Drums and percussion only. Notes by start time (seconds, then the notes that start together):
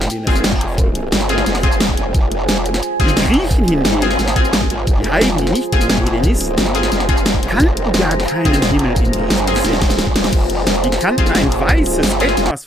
0.01 snare
0.10 closed hi-hat, shaker
0.27 kick, closed hi-hat
0.36 snare, shaker
0.44 snare, closed hi-hat, shaker
0.53 kick, snare
0.61 closed hi-hat
0.78 kick, closed hi-hat, shaker
0.95 closed hi-hat
1.12 snare, closed hi-hat, shaker
1.21 snare
1.29 closed hi-hat, shaker
1.38 snare
1.46 snare, closed hi-hat, shaker
1.55 snare
1.63 kick, closed hi-hat
1.72 shaker
1.80 snare, closed hi-hat, shaker
1.89 kick
1.97 closed hi-hat
2.14 kick, closed hi-hat, shaker
2.32 closed hi-hat
2.49 snare, closed hi-hat, shaker
2.57 snare
2.66 closed hi-hat, shaker
2.74 snare
2.83 closed hi-hat, shaker
3.00 kick, closed hi-hat
3.08 snare, shaker
3.17 snare, closed hi-hat, shaker
3.25 kick, snare
3.34 closed hi-hat
3.51 kick, closed hi-hat, shaker
3.68 closed hi-hat
3.85 snare, closed hi-hat, shaker
3.93 snare
4.02 closed hi-hat, shaker
4.11 snare
4.19 snare, closed hi-hat, shaker
4.28 snare
4.36 kick, closed hi-hat
4.45 shaker
4.53 snare, closed hi-hat, shaker
4.62 kick
4.70 closed hi-hat
4.87 kick, closed hi-hat, shaker
5.04 closed hi-hat
5.21 snare, closed hi-hat, shaker
5.30 snare
5.38 closed hi-hat, shaker
5.47 snare
5.55 closed hi-hat, shaker
5.72 kick, closed hi-hat
5.81 snare, shaker
5.90 snare, closed hi-hat, shaker
5.98 kick, snare
6.07 closed hi-hat
6.24 kick, closed hi-hat, shaker
6.41 closed hi-hat
6.58 snare, closed hi-hat, shaker
6.66 snare
6.75 closed hi-hat, shaker
6.83 snare
6.92 snare, closed hi-hat, shaker
7.00 snare
7.09 kick, closed hi-hat
7.17 shaker
7.26 snare, closed hi-hat, shaker
7.34 kick
7.43 closed hi-hat
7.60 kick, closed hi-hat, shaker
7.77 closed hi-hat
7.94 snare, closed hi-hat, shaker
8.03 snare
8.11 closed hi-hat, shaker
8.20 snare
8.28 closed hi-hat, shaker
8.45 kick, closed hi-hat
8.54 snare, shaker
8.62 snare, closed hi-hat, shaker
8.71 kick, snare
8.79 closed hi-hat
8.96 kick, closed hi-hat, shaker
9.05 shaker
9.13 closed hi-hat
9.30 snare, closed hi-hat, shaker
9.39 snare
9.47 closed hi-hat, shaker
9.56 snare
9.65 snare, closed hi-hat, shaker
9.73 snare
9.82 kick, snare, closed hi-hat, shaker
9.90 snare, shaker
9.99 snare, closed hi-hat, shaker
10.07 kick
10.16 snare, closed hi-hat, shaker
10.24 snare
10.33 kick, closed hi-hat, crash, shaker
10.50 closed hi-hat
10.67 snare, closed hi-hat, shaker
10.75 snare
10.84 closed hi-hat, shaker
10.92 snare
11.01 closed hi-hat, shaker
11.18 kick, closed hi-hat
11.26 snare, shaker
11.35 snare, closed hi-hat, shaker
11.43 kick, snare
11.52 closed hi-hat
11.69 kick, closed hi-hat, shaker
11.86 closed hi-hat
12.03 snare, closed hi-hat, shaker
12.12 snare
12.20 closed hi-hat, shaker
12.29 snare
12.37 snare, closed hi-hat, shaker
12.46 snare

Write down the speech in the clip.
an den das jüdische Volk glaubt. Die Griechen hingegen, die Heiden, die Nichtjuden, die Hellenisten, kannten gar keinen Himmel in diesem Sinn. Die kannten ein weißes Etwas,